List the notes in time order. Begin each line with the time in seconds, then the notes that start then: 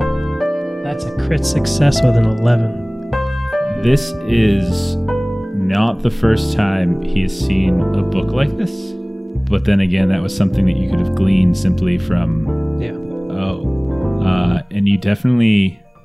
Already playing: C5
0.00 D2 F3 C4 D4 E4 A4 C5
0.41 D5
0.61 F3 C4 D4 E4
0.66 B4
1.02 muted fingered electric bass stroke
1.16 C2 F3 C4 D4 E4 G4
1.40 F3 C4 D4 E4 C5
1.54 G1 F3 A3 B3 E4 G4
1.95 A1 E5
3.12 C2 C5
3.52 D5
3.74 E3 B3 C4 D4 G4
4.14 muted fingered electric bass stroke
4.27 B1 E3 B3 C4 D4 G4
4.67 F1 F3 A3 C4 D4
4.71 A4
5.06 G1 B4
6.23 D2 F3 C4 D4 E4 A4
6.85 F3 C4 D4 E4
6.89 G4
7.25 muted fingered electric bass stroke
7.39 C2 F3 C4 D4 E4
7.43 G4
7.63 F3 C4 D4 E4
7.67 B4
7.77 G1 G3 A3 E4 F4
7.81 B3 A4
8.18 A1
9.35 C2
9.96 G3 C4 D4 E4
10.00 B4
10.37 muted fingered electric bass stroke
10.51 B1 G3 C4 D4 E4 C5
10.89 F1 A3 C4 D4 F4 C5
11.30 G1
11.69 F1
12.08 A1
12.45 D2 F3 C4 D4 E4
12.49 A4
13.09 F3 C4 D4 E4
13.13 B4
13.49 muted fingered electric bass stroke
13.63 C2 F3 C4 D4 E4
13.67 G4
13.87 F3 C4 D4 E4
13.91 C5
14.01 G1 F3 A3 B3 E4
14.05 G4
14.42 A1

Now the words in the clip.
That's a crit success with an 11. This is not the first time he's seen a book like this. But then again, that was something that you could have gleaned simply from Yeah. Oh. Uh, and you definitely